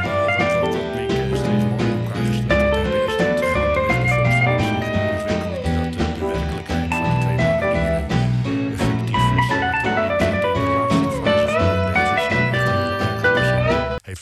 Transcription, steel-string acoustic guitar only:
X:1
M:4/4
L:1/16
Q:"Swing" 1/4=171
K:D
V:1 name="Steel-string acoustic guitar"
[G,B,EG]2 z2 [G,B,EG] z3 [G,B,EG]2 z2 [G,B,EG] z3 | [D,^G,B,^E^G]2 z2 [D,G,B,EG] z3 [D,G,B,EG]2 z2 [D,G,B,EG] z3 | [D,F,A,DFB]2 z2 [D,F,A,DFB] z3 [D,F,A,DFB]2 z2 [D,F,A,DFB] z3 | [B,,G,A,^DG]2 z2 [B,,G,A,DG] z3 [B,,G,A,DG]2 z2 [B,,G,A,DG] z3 |
[E,B,DG]2 z2 [E,B,DG] z3 [E,B,DG]2 z2 [E,B,DG] z3 | [E,B,DG]2 z2 [E,B,DG] z3 [E,B,DG]2 z2 [E,B,DG] z3 | [C,E,A,CF]2 z2 [C,E,A,CF] z3 [C,E,A,CF]2 z2 [C,E,A,CF] z3 | [D,F,A,DFB]2 z2 [D,F,A,DFB] z3 [C,E,A,CF]2 z2 [C,E,A,CF] z3 |
[D,F,A,DFB]2 z2 [D,F,A,DFB] z3 [D,F,A,DFB]2 z2 [D,F,A,DFB] z3 | [G,B,EG]2 z2 [G,B,EG] z3 [G,B,EG]2 z2 [G,B,EG] z3 |]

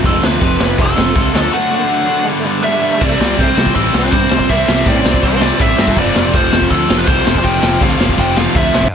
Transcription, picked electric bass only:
X:1
M:4/4
L:1/8
Q:1/4=162
K:G
V:1 name="Picked electric bass" clef=bass
=F,,, D,, F,,, F,,, F,,, F,,, ^C,, D,, | z8 | [K:C] C,, C,, C,, C,, A,,, C,, G,, C,, | C,, C,, A,, C,, C,,2 A,,, G,, |
F,,, F,,, F,,, F,,, D,, F,,, C,, F,,, | F,,, F,,, D,, F,,, F,,,2 D,, C,, |]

